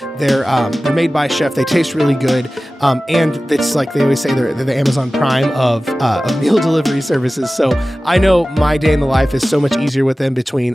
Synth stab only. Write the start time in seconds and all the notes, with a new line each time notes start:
Already playing: A#3 D#4 G4 A#4
0.57 A#3 D#4 G4 A#4
0.85 C4 D4 F4 A4
1.30 C4 D4 F4 A4
1.71 C4 D4 F4 A4
2.00 C4 E4 F4 A4
3.14 A#3 D4 F4 A#4
3.58 A#3 D4 F4 A#4
4.00 A#3 D4 F4 A#4
4.28 A#3 D#4 G4 A#4
5.14 A#3 D#4 G4 A#4
5.42 C4 D4 F4 A4
5.87 C4 D4 F4 A4
6.28 C4 D4 F4 A4
6.57 C4 E4 F4 A4
7.71 A#3 D4 F4 A#4
8.15 A#3 D4 F4 A#4
8.56 A#3 D4 F4 A#4
8.85 A#3 D#4 G4 A#4
9.71 A#3 D#4 G4 A#4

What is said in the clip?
They're um, they're made by chef. They taste really good, um, and it's like they always say they're, they're the Amazon Prime of uh, of meal delivery services. So I know my day in the life is so much easier with them between